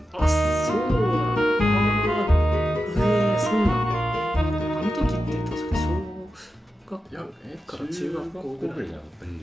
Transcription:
0.19 0.66 D#2 medium
0.19 0.66 D#3 soft
0.19 0.71 D#4 medium
0.44 0.66 A#3 soft
0.44 0.66 D#4 soft
0.44 0.66 F#4 soft
0.67 0.88 A#3 soft
0.67 1.05 D#4 soft
0.67 0.90 F4 medium
0.67 1.06 F#4 soft
0.89 1.35 A#1 medium
0.89 1.12 A#3 soft
0.89 1.34 F#4 medium
1.13 1.34 A#3 soft
1.13 1.35 D#4 soft
1.13 1.35 F#4 soft
1.35 1.54 A#3 soft
1.35 1.54 D#4 soft
1.35 1.54 F#4 soft
1.35 1.58 A#4 loud
1.59 2.05 G#1 medium
1.59 2.05 G#3 medium
1.59 2.04 G#4 medium
1.82 2.02 F#4 soft
1.82 2.02 G#4 soft
1.82 2.03 B4 soft
2.03 2.42 F#4 soft
2.03 2.42 G#4 soft
2.03 2.43 B4 soft
2.07 2.27 F4 medium
2.27 2.73 D#2 medium
2.27 2.73 D#3 soft
2.27 2.77 D#4 medium
2.52 2.73 F#4 soft
2.52 2.74 G#4 soft
2.52 2.74 B4 soft
2.75 2.92 F#4 soft
2.75 2.93 G#4 soft
2.75 2.93 B4 soft
2.96 3.41 A#1 medium
2.96 3.42 A#3 medium
2.96 3.48 D#4 medium
3.19 3.41 D#4 soft
3.19 3.42 F4 soft
3.19 3.42 A#4 soft
3.42 3.60 D#4 soft
3.42 3.61 F4 soft
3.42 3.61 A#4 medium
3.47 3.70 F4 medium
3.65 4.10 A#1 medium
3.65 4.11 A#3 soft
3.65 3.84 F#4 medium
3.85 3.95 F#4 medium
3.90 4.12 F4 soft
3.90 4.36 F4 medium
3.90 4.13 A#4 soft
3.90 4.13 D5 soft
4.13 4.30 F4 soft
4.13 4.31 A#4 soft
4.13 4.31 D5 soft
4.34 4.79 D#2 medium
4.34 4.80 D#3 soft
4.34 4.42 D#4 medium
4.43 4.50 D#4 soft
4.51 4.58 D#4 soft
4.60 4.66 D#4 soft
4.60 4.81 D#4 soft
4.60 4.80 F#4 soft
4.60 4.81 A#4 soft
4.69 4.74 D#4 soft
4.75 4.80 D#4 soft
4.81 5.19 D#4 soft
4.81 4.88 D#4 soft
4.81 5.19 F#4 soft
4.81 5.19 A#4 medium
4.90 4.95 D#4 soft
4.96 5.01 D#4 soft
5.01 5.47 A#1 medium
5.01 5.49 A#3 soft
5.01 5.10 D#4 soft
5.11 5.17 D#4 soft
5.27 5.50 D#4 soft
5.27 5.50 F#4 soft
5.27 5.50 A#4 soft
5.51 5.68 D#4 soft
5.51 5.68 F#4 soft
5.51 5.68 A#4 soft
5.71 5.95 D#2 medium
5.71 5.95 D#3 soft
5.71 5.96 A#3 soft
5.71 5.96 F#4 soft
5.71 5.96 D#5 soft
5.71 5.97 A#5 soft

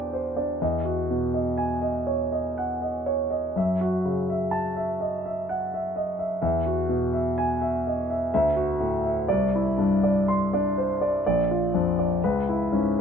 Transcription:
0.00 0.57 E2 soft
0.00 0.63 B2 soft
0.00 0.37 D4 soft
0.00 0.13 C5 soft
0.00 0.37 D5 soft
0.00 0.63 G5 soft
0.00 0.63 B5 soft
0.13 0.37 C5 soft
0.37 0.61 D4 soft
0.37 0.61 D5 soft
0.61 3.52 E2 soft
0.61 1.00 D#5 soft
0.85 1.24 F#4 soft
1.11 1.49 B2 soft
1.34 1.73 D#5 soft
1.57 1.97 G#5 soft
1.82 2.22 D#5 soft
2.07 2.32 C#5 soft
2.32 2.72 D#5 soft
2.58 2.97 F#5 soft
2.81 3.21 D#5 soft
3.06 3.31 C#5 soft
3.31 3.55 D#5 soft
3.56 6.39 F#2 soft
3.56 3.96 E5 soft
3.81 4.20 F#4 soft
4.05 4.44 C#3 soft
4.30 4.68 E5 soft
4.51 4.91 A5 soft
4.76 5.15 E5 soft
5.00 5.25 D#5 soft
5.26 5.63 E5 soft
5.49 5.87 F#5 soft
5.74 6.11 E5 soft
5.96 6.19 D#5 soft
6.19 6.40 E5 soft
6.42 8.27 E2 soft
6.42 6.80 E5 soft
6.66 7.04 F#4 soft
6.89 7.27 B2 soft
7.13 7.51 E5 soft
7.38 7.75 G#5 medium
7.61 7.98 E5 soft
7.87 8.09 D#5 soft
8.10 8.32 E5 soft
8.34 9.26 D2 soft
8.34 8.71 E5 medium
8.57 8.94 F#4 soft
8.80 9.18 A2 soft
9.06 9.29 E5 soft
9.28 11.19 C2 soft
9.28 9.67 D5 medium
9.55 9.92 E4 soft
9.78 10.16 G2 soft
9.78 10.16 D4 soft
10.03 10.41 D5 soft
10.28 10.65 C6 soft
10.53 10.90 D4 soft
10.53 10.90 D5 soft
10.78 11.00 C5 soft
11.01 11.24 D5 soft
11.26 12.20 A#1 soft
11.26 11.63 D5 medium
11.51 11.88 F4 soft
11.74 12.12 F2 soft
11.74 12.12 D4 soft
11.99 12.22 D5 soft
12.24 13.00 C#2 medium
12.24 12.62 B4 soft
12.49 12.87 E4 soft
12.72 13.00 G#2 soft
12.72 13.00 C#4 soft

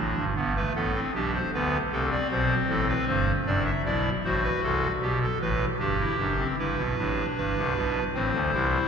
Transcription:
0.00 0.14 A1 medium
0.00 0.14 A2 medium
0.00 0.25 D4 medium
0.16 0.33 G1 medium
0.16 0.33 G2 medium
0.36 0.60 G1 medium
0.36 0.60 G2 medium
0.36 0.53 B3 medium
0.56 0.72 A3 medium
0.56 0.72 B4 medium
0.75 0.99 A1 medium
0.75 0.99 A2 medium
0.75 0.92 B3 medium
0.75 0.99 A4 medium
0.95 1.11 C4 medium
1.15 1.39 B1 medium
1.15 1.39 B2 medium
1.15 1.39 D4 medium
1.15 1.31 G4 medium
1.35 1.51 C5 medium
1.54 1.77 D2 medium
1.54 1.77 D3 medium
1.54 1.78 B3 medium
1.54 1.77 B4 medium
1.92 2.16 C2 medium
1.92 2.16 C3 medium
1.92 3.25 C4 medium
1.92 2.08 A4 medium
2.11 2.27 D5 medium
2.31 2.54 B1 medium
2.31 2.54 B2 medium
2.31 2.55 C5 medium
2.69 2.93 A1 medium
2.69 2.93 A2 medium
2.69 2.86 A4 medium
2.88 3.05 B4 medium
3.08 3.32 G1 medium
3.08 3.32 G2 medium
3.08 3.32 C5 medium
3.46 3.70 F#1 medium
3.46 3.71 F#2 medium
3.46 3.70 D4 medium
3.46 3.63 D5 medium
3.66 3.82 E5 medium
3.85 4.10 B1 medium
3.85 4.10 B2 medium
3.85 4.10 E4 medium
3.85 4.10 D5 medium
4.24 4.49 A1 medium
4.24 4.48 A2 medium
4.24 4.91 F#4 medium
4.24 4.41 C5 medium
4.44 4.60 B4 medium
4.63 4.87 C2 medium
4.63 4.87 C3 medium
4.63 4.87 A4 medium
5.02 5.26 B1 medium
5.02 5.26 B2 medium
5.02 5.18 G4 medium
5.22 5.38 A4 medium
5.41 5.65 A1 medium
5.41 5.65 A2 medium
5.41 5.65 B4 medium
5.79 6.03 G1 medium
5.79 6.04 G2 medium
5.79 5.96 D4 medium
5.79 6.47 G4 medium
6.00 6.16 E4 medium
6.19 6.43 F#1 medium
6.19 6.43 F#2 medium
6.19 6.35 D4 medium
6.39 6.55 C4 medium
6.58 6.75 G1 medium
6.58 6.75 G2 medium
6.58 6.83 E4 medium
6.58 7.26 B4 medium
6.78 6.95 B1 medium
6.78 6.95 B2 medium
6.98 7.22 A1 medium
6.98 7.22 A2 medium
6.98 7.98 D4 medium
7.37 7.54 G1 medium
7.37 7.54 G2 medium
7.37 8.04 B4 medium
7.57 7.73 C2 medium
7.57 7.73 C3 medium
7.76 8.00 B1 medium
7.76 8.00 B2 medium
8.14 8.31 A1 medium
8.14 8.31 A2 medium
8.14 8.39 C4 medium
8.14 8.87 C5 medium
8.34 8.51 D2 medium
8.34 8.51 D3 medium
8.53 8.78 C2 medium
8.53 8.78 C3 medium
8.53 8.87 E4 medium

